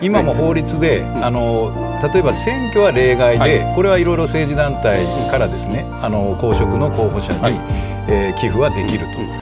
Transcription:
Already playing: F3 G3 A#3 D4 A4 C5 D5 F5 G5 A5
0.14 A#1 A#2 F3 D4 A#4 F5 D6
0.35 D4
0.56 A#3
0.75 A#1 D4
0.95 A#3 F5
1.15 A#4
1.35 A#1 A#3
1.55 D4
1.75 F3 D4 E4 A5
1.83 F4
1.95 D4
2.15 A#1 A#3
2.36 D4 A#5
2.55 A#3
2.75 A#4
2.95 A1 A#3 G5
3.15 D4
3.34 A#1 A#2 F3 D4 F4 F5
3.54 D4
3.74 A#3
3.94 A#1 D4
4.13 A#3 F5
4.34 A#4
4.53 A#1 A#3 F5
4.74 D4
4.93 A#2 F3 D4 C5
5.13 D4
5.32 A#1 A#3
5.52 D4
5.72 A#3
5.92 A#4
6.12 F1 A#3
6.32 D4
6.51 G1 G2 D3 G4 A4 A#4 G5, kick, floor tom
6.71 D4
6.91 A#3
7.10 G1 D4, floor tom
7.30 A#3 G5, snare
7.70 G1 A#3, kick, floor tom
7.90 D4
8.09 G2 A#3 G4 A#4 A5, kick, floor tom
8.29 D4
8.48 G1 A#3
8.68 D4 A#5, floor tom
8.89 A#3, snare
9.28 A#1 A#3 A#5

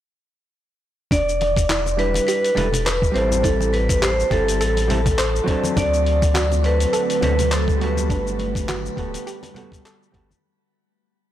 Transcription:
1.11 E1 D4 D5, kick, open hi-hat, muted conga, shaker
1.29 shaker
1.41 open hi-hat, muted conga
1.57 kick, open hi-hat, shaker
1.69 E4, clap, open hi-hat, high conga, shaker
1.86 muted conga, shaker
1.97 G3 D4 E4 B4, open hi-hat
2.14 open hi-hat, muted conga, shaker
2.27 G4 B4, open hi-hat, shaker
2.44 open hi-hat, shaker
2.55 E1 G3 D4 E4 A4 B4, open hi-hat, muted conga, high conga, low conga
2.73 open hi-hat, low conga, shaker
2.85 B4, clap, open hi-hat, muted conga, shaker
3.02 kick, shaker
3.12 A1 G3 C4 C5, open hi-hat
3.16 E4 A4
3.32 muted conga, high conga, shaker
3.43 E4 A4, kick, open hi-hat, shaker
3.60 muted conga, shaker
3.73 B4, open hi-hat
3.89 kick, open hi-hat, shaker
4.02 G4 C5, clap, open hi-hat, muted conga, high conga, shaker
4.20 shaker
4.30 G1 G3 C4 E4 A4, kick, open hi-hat, muted conga
4.48 open hi-hat, shaker
4.60 A1 A4, open hi-hat, shaker
4.77 open hi-hat, muted conga, shaker
4.88 G3 C4 E4 A4, open hi-hat, high conga, low conga
5.06 kick, open hi-hat, muted conga, low conga, shaker
5.18 C5, clap, open hi-hat, shaker
5.36 shaker
5.44 F#3 C4, kick, muted conga
5.48 D4 A4, open hi-hat
5.63 high conga, shaker
5.76 D2 D3 F#3 A3 C4 D4 F#4 D5, kick, open hi-hat, muted conga, shaker
5.94 shaker
6.06 open hi-hat
6.22 kick, open hi-hat, muted conga, shaker
6.34 F#4, clap, open hi-hat, high conga, shaker
6.52 muted conga, shaker
6.62 F#3 C4 D4 A4 B4, open hi-hat
6.80 open hi-hat, shaker
6.93 A4, open hi-hat, muted conga, shaker
7.10 open hi-hat, shaker
7.21 D2 F#3 C4 D4 A4 B4, open hi-hat, muted conga, high conga, low conga
7.39 open hi-hat, low conga, shaker
7.52 A4 C5, clap, open hi-hat, shaker
7.68 kick, muted conga, shaker
7.77 G3 B3
7.81 F#4 A4 B4, open hi-hat
7.97 muted conga, high conga, shaker
8.09 G1 G3 B3 D4, kick, open hi-hat, shaker
8.27 shaker
8.39 open hi-hat, muted conga
8.55 kick, open hi-hat, shaker
8.69 F#4, clap, open hi-hat, muted conga, high conga, shaker
8.86 shaker
8.96 D1 G3 B3 F#4 A4, kick, open hi-hat
9.14 open hi-hat, muted conga, shaker
9.26 G4, open hi-hat, shaker
9.43 open hi-hat, muted conga, shaker
9.54 G3 B3 F#4 A4, open hi-hat, high conga, low conga
9.72 kick, open hi-hat, low conga, shaker
9.85 A4, clap, open hi-hat, muted conga, shaker
10.03 shaker
10.12 G1 G3 B3 F#4 A4, kick, open hi-hat, muted conga
10.31 high conga, shaker

